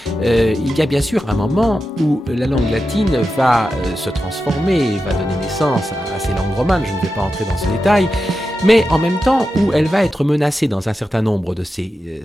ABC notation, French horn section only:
X:1
M:4/4
L:1/8
Q:"Swing 16ths" 1/4=95
K:D
V:1 name="French horn section"
z8 | [D,A,CFe]8 | [G,D=FAB]8 | [F,^A,]8 |]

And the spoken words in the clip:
euh, il y a bien sûr un moment où la langue latine va euh, se transformer, va donner naissance à, ces langues romanes. Je ne vais pas entrer dans ce détail, mais en même temps où elle va être menacée dans un certain nombre de ses